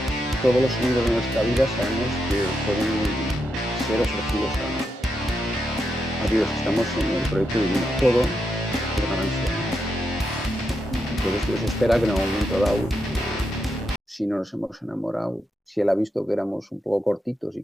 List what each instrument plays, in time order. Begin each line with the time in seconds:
0.08 picked electric bass D2, distorted electric guitar D3, kick
0.32 picked electric bass A1, distorted electric guitar A2, kick, china
0.82 picked electric bass D1, distorted electric guitar D2, snare, china
1.07 picked electric bass C2, distorted electric guitar C3, kick
1.32 china
1.57 picked electric bass A1, distorted electric guitar A2, kick
1.80 picked electric bass F1, distorted electric guitar F2, snare, china
2.30 picked electric bass D1, distorted electric guitar D2, kick, china, crash
2.80 picked electric bass F1, distorted electric guitar F2, snare, china
3.04 picked electric bass C2, distorted electric guitar C3, kick
3.30 picked electric bass D1, distorted electric guitar D2, kick, china
3.54 picked electric bass A#1, distorted electric guitar A#2
3.79 picked electric bass C2, distorted electric guitar C3, snare, china
4.04 picked electric bass D2, distorted electric guitar D3, kick
4.29 kick, china
4.54 picked electric bass C2, distorted electric guitar C3, kick
4.79 muted picked electric bass stroke, muted distorted electric guitar stroke, snare, china
5.04 picked electric bass D1, distorted electric guitar D2, kick
5.29 picked electric bass A#1, distorted electric guitar A#2, kick, china
5.53 picked electric bass D1, distorted electric guitar D2
5.78 picked electric bass E1, distorted electric guitar E2, snare, china
6.27 picked electric bass D1, distorted electric guitar D2, kick, china
6.76 picked electric bass F1, distorted electric guitar F2, snare, china
7.00 picked electric bass C2, distorted electric guitar C3, kick
7.25 picked electric bass D1, distorted electric guitar D2, kick, china
7.50 picked electric bass A#1, distorted electric guitar A#2
7.74 picked electric bass C2, distorted electric guitar C3, snare, china
7.98 picked electric bass D2, distorted electric guitar D3, kick
8.23 picked electric bass A1, distorted electric guitar A2, kick, china
8.72 picked electric bass D1, distorted electric guitar D2, snare, china
8.98 picked electric bass C2, distorted electric guitar C3, kick
9.22 china
9.46 picked electric bass A1, distorted electric guitar A2, kick
9.72 picked electric bass F1, distorted electric guitar F2, snare, china
10.20 picked electric bass D1, distorted electric guitar D2 A2 D3, kick, crash
10.45 picked electric bass D1, distorted electric guitar D2 A2, kick, open hi-hat
10.59 distorted electric guitar D2 A2
10.69 picked electric bass D1, distorted electric guitar D2 A2, kick, snare, open hi-hat
10.93 picked electric bass D1, distorted electric guitar D2 A2, kick, open hi-hat
11.07 distorted electric guitar D2 A2
11.18 picked electric bass D1, distorted electric guitar D2 A2 D3, kick, open hi-hat
11.42 picked electric bass A1, distorted electric guitar D2 A2, kick, open hi-hat
11.56 distorted electric guitar D2 A2
11.67 picked electric bass D1, distorted electric guitar D2 A2, kick, snare, open hi-hat
11.91 picked electric bass C2, distorted electric guitar D2 A2, kick, open hi-hat
12.05 distorted electric guitar D2 A2
12.16 picked electric bass D1, distorted electric guitar D2 A2 D3, kick, open hi-hat
12.41 picked electric bass D1, distorted electric guitar D2 A2, kick, open hi-hat
12.54 distorted electric guitar D2 A2
12.66 picked electric bass D1, distorted electric guitar D2 A2, kick, snare, open hi-hat
12.91 picked electric bass D1, distorted electric guitar D2 A2, kick, open hi-hat
13.04 distorted electric guitar D2 A2
13.15 picked electric bass D1, distorted electric guitar D2 A2 D3, kick, open hi-hat
13.39 picked electric bass D1, distorted electric guitar D2 A2, kick, open hi-hat
13.52 distorted electric guitar D2 A2
13.64 picked electric bass D1, distorted electric guitar D2 A2, kick, snare, open hi-hat
13.88 picked electric bass G1, distorted electric guitar G2 D3 G3, kick, open hi-hat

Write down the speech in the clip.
todos los segundos de nuestra vida sabemos que pueden ser ofrecidos a, a Dios. Estamos en el proyecto divino. Todo es ganancia, ¿no? Entonces Dios espera que en algún momento dado, eh, si no nos hemos enamorado, si Él ha visto que éramos un poco cortitos y